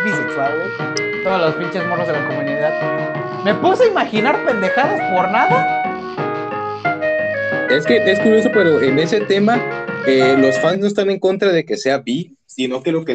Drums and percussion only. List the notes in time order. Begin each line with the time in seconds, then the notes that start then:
0.12 high conga, high timbale, short guiro
0.28 high timbale, short guiro
0.46 high conga, high timbale, long guiro
0.79 high conga, high timbale, low timbale, short guiro
0.96 high timbale, short guiro
1.13 high conga, high timbale, long guiro
1.47 high conga, high timbale, short guiro
1.63 high timbale, short guiro
1.80 high conga, high timbale, long guiro
1.97 high conga
2.14 high conga, high timbale, low timbale, short guiro
2.30 high timbale, short guiro
2.47 high conga, high timbale, long guiro
2.81 high conga, high timbale, short guiro
2.98 high conga, high timbale, short guiro
3.15 high conga, high timbale, long guiro
3.32 high timbale
3.48 low conga, short guiro
3.65 low conga, low timbale, short guiro
3.82 cowbell, high conga, long guiro
4.16 cowbell, high conga, short guiro
4.33 short guiro
4.49 cowbell, high conga, low conga, long guiro
4.83 cowbell, high conga, low timbale, short guiro
5.00 short guiro
5.17 cowbell, high conga, low conga, long guiro
5.50 cowbell, high conga, short guiro
5.67 short guiro
5.84 cowbell, high conga, low conga, long guiro
6.18 cowbell, high conga, low timbale, short guiro
6.34 short guiro
6.51 cowbell, high conga, long guiro
6.85 cowbell, high conga, short guiro
7.02 short guiro
7.18 cowbell, high conga, low conga, long guiro
7.52 cowbell, high conga, low timbale, short guiro
7.69 short guiro
7.86 cowbell, high conga, long guiro
8.19 cowbell, high conga, short guiro
8.37 short guiro
8.53 cowbell, high conga, low conga, long guiro
8.87 cowbell, high conga, short guiro
9.03 short guiro
9.20 cowbell, high conga, long guiro
9.37 high conga
9.54 cowbell, high conga, short guiro
9.71 short guiro
9.88 cowbell, high conga, low conga, long guiro
10.21 cowbell, high conga, low timbale, short guiro
10.38 short guiro
10.55 cowbell, high conga, low conga, long guiro